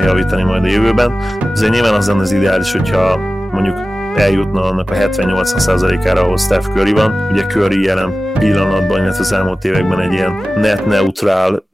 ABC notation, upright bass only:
X:1
M:4/4
L:1/8
Q:1/4=86
K:none
V:1 name="Upright bass" clef=bass
G,,,4 G,,,4 | G,,,4 G,,,4 | G,,,4 G,,,4 | G,,,4 G,,,4 |]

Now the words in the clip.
javítani majd a jövőben. Azért nyilván az lenne az ideális, hogyha mondjuk eljutna annak a 70-80%-ára, ahol Steph Curry van. Ugye Curry jelen pillanatban, illetve az elmúlt években egy ilyen net neutrál,